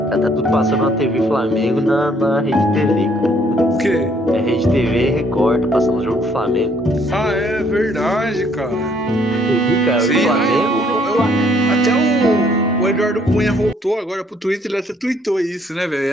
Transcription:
Already playing: felt piano D2 A3 F#4 D5 E5 F#5
0.14 felt piano A3 F#4 D5
0.45 felt piano A2 F#5
0.82 felt piano E4 C#5
1.18 felt piano A3 E4 C#5
1.51 felt piano A3 E4 C#5
1.86 felt piano E4 C#5
2.21 felt piano A3 E4 C#5
2.52 felt piano G#2 G#5
2.89 felt piano E4 B4
3.23 felt piano B3 E4 B4
3.58 felt piano B3 E4 B4 E5
3.93 felt piano E4 B4
4.27 felt piano B3 E4 B4 C#5
4.64 felt piano B1 D5
5.00 felt piano F#4 A4
5.38 felt piano B3 F#4 A4
5.72 felt piano B3 F#4 A4 E5
6.10 felt piano F#4 A4
6.46 felt piano B3 F#4 A4
6.85 felt piano D2 D5
7.23 felt piano F#4 A4
7.59 felt piano A3 F#4 A4
7.97 felt piano A3 F#4 A4
8.34 felt piano F#4 A4
8.71 cello A3, felt piano A3 F#4 A4
9.07 felt piano A2, cello B3
10.15 felt piano A3 E4 C#5, cello C#4
11.19 felt piano G#2, cello B3
12.21 cello G#3, felt piano B3 E4 E5
13.27 felt piano B1
13.63 cello B3

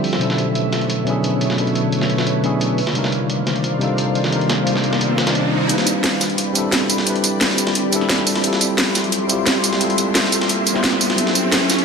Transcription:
Already playing: tine electric piano D3 G3 C4 E4 F4 G4 A4 C5, ambient pad D3 F3 G4 C5 E5
0.04 open hi-hat
0.13 snare
0.18 tine electric piano B2 F#3 C#4 D4, ambient pad A3 B4 C#5, closed hi-hat
0.23 tine electric piano E4 A4
0.30 snare
0.38 closed hi-hat
0.55 closed hi-hat
0.73 snare, closed hi-hat
0.81 closed hi-hat
0.90 closed hi-hat
1.04 tine electric piano B2 F#3 C#4 D4, closed hi-hat
1.09 tine electric piano E4 G#4
1.24 closed hi-hat
1.41 closed hi-hat
1.50 snare
1.55 tine electric piano B2 F#3 C#4 D4, closed hi-hat
1.60 tine electric piano E4 A4
1.67 closed hi-hat
1.75 closed hi-hat
1.92 closed hi-hat
2.01 snare
2.10 closed hi-hat
2.18 snare
2.27 closed hi-hat
2.43 tine electric piano B2 F#3 C#4 D4 E4 G#4, closed hi-hat
2.61 closed hi-hat
2.78 ambient pad D#3 A#3 C5 D5 F5, open hi-hat
2.87 snare
2.92 tine electric piano C3 G3 D4 D#4, closed hi-hat, riser
2.97 tine electric piano F4 A#4
3.04 snare
3.12 closed hi-hat
3.30 closed hi-hat
3.47 snare, closed hi-hat
3.56 closed hi-hat
3.64 closed hi-hat
3.78 tine electric piano C3 G3 D4 D#4, closed hi-hat
3.83 tine electric piano F4 A4
3.98 closed hi-hat
4.15 closed hi-hat
4.24 snare
4.30 tine electric piano C3 G3 D4 D#4, closed hi-hat
4.35 tine electric piano F4 A#4
4.41 closed hi-hat
4.50 snare, closed hi-hat
4.67 closed hi-hat
4.76 snare
4.84 closed hi-hat
4.93 snare
5.01 closed hi-hat
5.18 snare, closed hi-hat
5.24 tine electric piano C3 G3 D4 D#4, snare, closed hi-hat
5.29 tine electric piano F4 D5
5.35 closed hi-hat
5.67 sub bass A1, tine electric piano G3 C4 D4, ambient pad C4 G4 D5 B5, closed hi-hat, riser
5.71 tine electric piano E4 B4
5.78 snare
5.87 closed hi-hat, tambourine
6.04 snare, closed hi-hat
6.21 sub bass C2, snare, closed hi-hat, tambourine
6.30 closed hi-hat
6.38 closed hi-hat
6.52 sub bass B1, tine electric piano G3 C4 D4, closed hi-hat, tambourine
6.57 tine electric piano E4 A4
6.72 snare, closed hi-hat
6.90 sub bass A1, closed hi-hat, tambourine
6.98 snare
7.04 tine electric piano G3 C4 D4, closed hi-hat
7.08 tine electric piano E4 B4
7.16 closed hi-hat
7.24 closed hi-hat, tambourine
7.41 snare, closed hi-hat
7.50 snare
7.58 sub bass C2, closed hi-hat, tambourine
7.67 snare
7.75 closed hi-hat
7.90 sub bass C2, tine electric piano G3 C4 D4, closed hi-hat, tambourine
7.94 tine electric piano E4 A4
8.01 snare
8.09 snare, closed hi-hat
8.18 snare
8.27 closed hi-hat, open hi-hat, tambourine
8.36 snare
8.41 sub bass D2, tine electric piano G3 C4 E4, ambient pad E5 C6, closed hi-hat
8.46 tine electric piano F4 A4
8.53 snare
8.61 closed hi-hat, tambourine
8.78 snare, closed hi-hat
8.95 sub bass F2, snare, closed hi-hat, tambourine
9.04 closed hi-hat
9.12 closed hi-hat
9.27 sub bass E2, tine electric piano G3 C4 E4, closed hi-hat, tambourine
9.31 tine electric piano F4 G4
9.46 snare, closed hi-hat
9.64 sub bass D2, closed hi-hat, tambourine
9.73 snare
9.78 tine electric piano G3 C4 E4, closed hi-hat
9.83 tine electric piano F4 A4
9.90 closed hi-hat
9.98 closed hi-hat, tambourine
10.15 snare, closed hi-hat
10.24 snare
10.32 sub bass F2, closed hi-hat, tambourine
10.42 snare
10.49 closed hi-hat
10.67 closed hi-hat, tambourine
10.73 tine electric piano G3 C4 E4, snare
10.77 tine electric piano F4 C5
10.84 snare, closed hi-hat
10.93 snare
11.01 sub bass G2, closed hi-hat, open hi-hat, tambourine
11.10 snare
11.16 sub bass B1, tine electric piano F#3 C#4 D4, ambient pad A4 C#6, closed hi-hat
11.20 tine electric piano E4 A4
11.27 snare
11.35 closed hi-hat, tambourine
11.52 snare, closed hi-hat
11.70 sub bass D2, snare, closed hi-hat, tambourine
11.78 closed hi-hat

